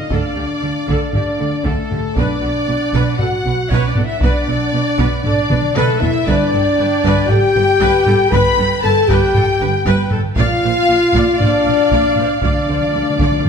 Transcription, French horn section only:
0.00 0.12 D#4 medium
0.12 1.11 D4 medium
1.13 1.64 D4 loud
1.64 2.16 A3 medium
2.16 3.19 D4 loud
3.18 3.69 F#4 loud
3.71 3.88 C#4 medium
3.88 4.05 D4 medium
4.03 4.21 E4 medium
4.19 5.07 D4 loud
5.24 5.74 D4 loud
5.75 6.01 A3 loud
6.01 6.27 E4 loud
6.28 7.30 D4 loud
7.28 8.32 G4 loud
8.30 8.83 B4 loud
8.83 9.08 A4 loud
9.07 10.11 G4 loud
10.35 11.35 F4 loud
11.39 12.40 D4 loud
12.41 13.48 D4 medium

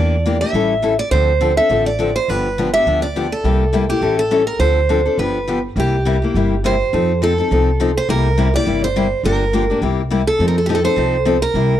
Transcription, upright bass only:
0.00 0.42 E2 medium
0.53 1.00 A1 medium
1.11 1.58 D2 medium
1.70 2.16 A1 medium
2.28 2.75 G1 medium
2.86 3.33 D2 medium
3.44 3.90 C2 medium
4.01 4.48 A1 medium
4.59 5.06 D2 medium
5.18 5.64 G1 medium
5.76 6.22 C2 medium
6.34 6.81 G1 medium
6.93 7.39 F2 medium
7.51 7.97 C2 medium
8.09 8.55 C2 medium
8.66 9.12 G1 medium
9.23 9.70 G1 medium
9.82 10.28 C2 medium
10.39 10.86 F2 medium
10.97 11.43 C2 medium
11.54 11.80 C2 medium

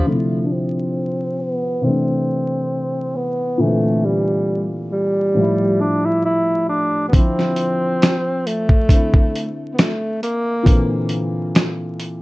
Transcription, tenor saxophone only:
0.08 0.47 A3 medium
0.45 0.54 D4 medium
0.52 1.42 C4 medium
1.40 1.85 B3 medium
1.84 3.17 C4 medium
3.16 3.62 B3 medium
3.61 4.06 A3 medium
4.05 4.68 G3 medium
4.93 5.82 G3 loud
5.81 6.07 D4 medium
6.06 6.25 E4 medium
6.25 6.66 E4 loud
6.69 7.05 D4 loud
7.08 7.15 B3 medium
7.14 8.48 C4 loud
8.46 9.54 A3 loud
9.73 9.80 B3 medium
9.79 10.22 A3 medium
10.23 11.07 A#3 medium

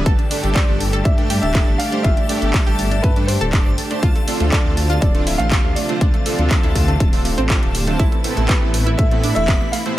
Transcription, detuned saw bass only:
0.06 0.17 G1 loud
0.44 0.54 G1 loud
0.68 1.02 G1 medium
1.05 1.39 G2 medium
1.43 1.63 D1 medium
1.68 1.78 G1 loud
2.04 2.15 G1 loud
2.42 2.52 G1 loud
2.67 3.00 G1 medium
3.04 3.38 G2 medium
3.41 3.61 D1 medium
3.66 3.76 G1 medium
4.03 4.13 D2 loud
4.40 4.50 D2 loud
4.65 4.99 D2 loud
5.02 5.36 D1 medium
5.39 5.60 A1 medium
5.64 5.74 D2 medium
6.01 6.12 D2 loud
6.39 6.49 D2 loud
6.63 6.97 D2 loud
7.00 7.34 D1 medium
7.38 7.58 A1 medium
7.63 7.96 D1 medium
7.99 8.10 A1 loud
8.37 8.47 A1 loud
8.62 8.95 A1 medium
8.99 9.33 A2 medium
9.36 9.56 E1 medium
9.61 9.71 A1 loud

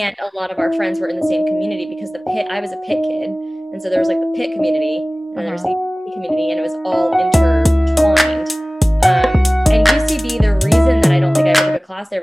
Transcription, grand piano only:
0.58 1.18 E4 medium
0.58 1.17 E5 medium
1.21 2.23 D#4 medium
1.21 2.23 D#5 medium
2.27 2.87 F#4 medium
2.27 2.86 F#5 loud
2.90 3.92 D#4 medium
2.90 3.91 D#5 medium
3.96 4.56 E4 medium
3.96 4.55 E5 medium
4.59 5.61 D#4 medium
4.59 5.61 D#5 medium
5.64 6.25 F#4 medium
5.64 6.24 F#5 loud
6.29 6.89 D#4 medium
6.29 6.88 D#5 medium
6.92 7.10 E4 medium
6.92 7.10 E5 medium
7.12 7.31 F#4 medium
7.12 7.30 F#5 medium
7.34 7.94 E4 medium
7.34 7.93 E5 loud
7.97 8.99 D#4 medium
7.97 8.99 D#5 medium
9.03 9.63 F#4 medium
9.03 9.62 F#5 loud
9.66 10.68 D#4 medium
9.66 10.68 D#5 medium
10.72 11.32 E4 medium
10.72 11.31 E5 loud
11.35 11.77 D#4 medium
11.35 11.77 D#5 medium

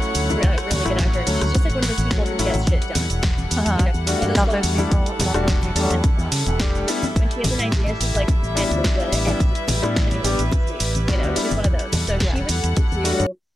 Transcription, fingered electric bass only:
0.15 0.35 D2 medium
0.43 0.53 D2 loud
0.71 0.81 D2 medium
0.86 1.21 A1 medium
1.27 1.37 D2 loud
1.41 1.51 D2 medium
1.70 1.89 A1 medium
1.98 2.17 A1 medium
2.39 2.50 A1 medium
2.54 2.63 A1 loud
2.67 2.78 E2 loud
2.95 3.06 E2 medium
3.10 3.45 E1 medium
3.51 3.62 E2 loud
3.66 3.75 E2 medium
3.79 muted fingered electric bass stroke soft
3.94 4.14 E2 medium
4.22 4.32 G2 loud
4.63 4.84 E2 medium
4.91 5.02 E2 loud
5.19 5.30 E2 medium
5.34 5.69 E1 medium
5.75 5.86 E2 loud
5.90 6.00 E2 medium
6.18 6.28 E2 loud
6.31 6.42 C#3 loud
6.46 6.81 E1 loud
7.16 7.26 A1 loud
7.44 7.54 A1 medium
7.59 7.94 A2 medium
8.00 8.10 A1 loud
8.15 8.24 A1 medium
8.43 8.62 A1 medium
8.71 8.80 D2 loud
9.12 9.32 A1 medium
9.40 9.51 A1 medium
9.68 9.79 A1 medium
9.83 10.18 A2 medium
10.24 10.35 A1 loud
10.39 10.48 A1 medium
10.80 11.16 A1 medium
11.23 11.32 D2 loud
11.37 muted fingered electric bass stroke soft
11.51 11.61 G1 medium
11.65 11.75 E2 loud
11.93 12.03 E2 medium
12.07 12.42 E1 medium
12.49 12.59 E2 loud
12.63 12.73 E2 medium
12.92 13.11 E2 medium
13.20 13.27 G2 loud

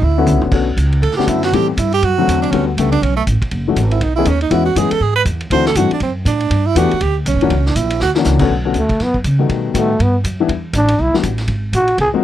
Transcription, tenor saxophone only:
0.04 0.43 E4 medium
1.02 1.16 A4 medium
1.17 1.30 G4 medium
1.29 1.43 E4 medium
1.45 1.55 F#4 medium
1.53 1.68 G4 loud
1.69 1.80 B3 medium
1.79 1.93 E4 medium
1.94 2.06 G4 loud
2.05 2.41 F#4 medium
2.42 2.53 D4 medium
2.52 2.67 C#4 medium
2.68 2.79 F#3 soft
2.77 2.91 A3 medium
2.92 3.04 D4 loud
3.03 3.16 C#4 medium
3.17 3.23 A3 medium
3.92 4.04 E4 medium
4.03 4.15 D#4 medium
4.16 4.30 E4 medium
4.28 4.42 C#4 medium
4.42 4.52 D#4 medium
4.51 4.65 E4 medium
4.66 4.79 F#4 medium
4.77 4.92 G#4 medium
4.91 5.04 A4 loud
5.02 5.15 G#4 medium
5.16 5.22 B4 loud
5.52 5.66 C5 loud
5.68 5.78 A4 loud
5.77 5.92 F#4 medium
5.93 6.02 D4 medium
6.03 6.12 C4 medium
6.27 6.68 D4 medium
6.66 6.79 E4 loud
6.77 7.03 F#4 medium
7.02 7.17 G4 loud
7.28 7.68 C#4 medium
7.67 7.78 D4 medium
7.76 8.01 E4 medium
8.03 8.11 F#4 medium

